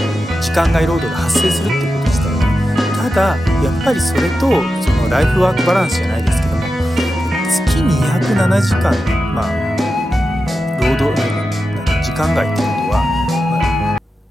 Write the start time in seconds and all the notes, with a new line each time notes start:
Already playing: G#2 G#3 B3 E4 G#4
0.29 E2 B3
0.64 E2 E3, kick, open hi-hat
0.99 B3
1.18 E2
1.34 G#4, snare, open hi-hat
1.69 C#3 E4
2.05 E2 G#3, kick, open hi-hat
2.25 E2
2.41 G#2 B3, kick
2.76 G#4, snare, open hi-hat
3.11 E2 B3
3.46 E2 E3, kick, open hi-hat
3.81 B3
3.99 E2
4.15 A#4, snare, open hi-hat
4.51 F#3 D#4
4.86 E2 G#3, kick, open hi-hat
5.05 E2
5.21 B2 B3, kick
5.57 A#4, snare, open hi-hat
5.92 E2 B3
6.27 E2 E3, kick, open hi-hat
6.62 B3
6.80 E2
6.97 A#4, snare, open hi-hat
7.32 F#3 D#4
7.67 E2 G#3, kick, high tom
7.83 E2
8.01 B2 B3, mid tom
8.21 snare
8.36 A#4, mid tom
8.70 E2 B3, floor tom
8.91 snare
9.06 E2 E3 G#3 B3 E4, kick, closed hi-hat
9.40 E2 E5, closed hi-hat
9.58 G#2
9.78 G#5, snare, closed hi-hat
10.11 B1 F#5, kick, closed hi-hat
10.46 E3 E5, closed hi-hat
10.82 E3 G#3 B3 E4, kick, closed hi-hat
11.00 G#2
11.16 E3 G#3 B3 E4, snare, closed hi-hat
11.52 closed hi-hat
11.86 E2 E3 G#3 B3 E4, kick, closed hi-hat
12.23 E2 E5, closed hi-hat
12.41 G#2
12.58 G#5, snare, closed hi-hat
12.92 B1 A#5, kick, closed hi-hat
13.28 E3 G#5, closed hi-hat
13.60 E3 G#3 B3 E4, kick, closed hi-hat
13.81 G#2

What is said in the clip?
時間外労働が発生するっていうこと自体は。ただやっぱりそれとそのライフワークバランスじゃないですけども 月207時間まあ 労働の時間外ってことは、まあ、